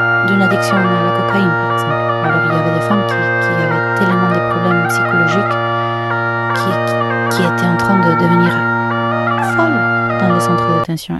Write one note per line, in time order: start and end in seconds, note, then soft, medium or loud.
0.00 10.84 A#2 medium
0.00 10.84 A#3 medium
0.00 0.51 F5 medium
0.51 0.71 D#5 loud
0.71 0.77 D5 loud
0.77 0.84 C5 medium
0.84 1.30 D5 loud
1.30 1.70 A#4 medium
1.70 1.91 D5 medium
1.91 2.09 D#5 loud
2.09 2.24 D5 medium
2.24 2.30 G5 medium
2.30 2.50 F5 medium
2.50 2.91 D#5 medium
2.91 3.11 D5 medium
3.11 3.71 C5 loud
3.71 4.11 A#4 medium
4.11 4.31 D5 medium
4.31 4.51 D#5 medium
4.51 4.71 D5 medium
4.71 4.85 F5 medium
4.85 4.90 G5 medium
4.90 5.05 F5 loud
5.05 5.11 D#5 medium
5.11 5.31 F5 loud
5.31 5.46 D#5 medium
5.46 5.50 F5 medium
5.50 6.11 D5 medium
6.11 6.50 A#4 medium
6.50 6.54 D5 medium
6.54 6.60 C5 medium
6.60 6.71 D5 medium
6.71 7.01 D#5 loud
7.01 7.10 D5 medium
7.10 7.26 C5 medium
7.26 7.37 A#4 medium
7.26 7.30 D5 medium
7.37 7.45 C5 medium
7.45 8.46 A#4 medium
8.46 8.91 A#4 medium
8.46 8.50 C5 medium
8.91 9.12 D5 medium
9.12 9.27 D#5 medium
9.27 9.38 D5 medium
9.27 9.30 F5 medium
9.38 9.42 A5 medium
9.42 9.50 G5 medium
9.50 10.10 F5 medium
10.10 10.30 D#5 medium
10.30 10.84 D5 loud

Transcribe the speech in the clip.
d'une addiction à la cocaïne, par exemple. Alors, il y avait des femmes qui, qui avaient tellement de problèmes psychologiques qui, qui, étaient en train de devenir folles dans les centres de détention.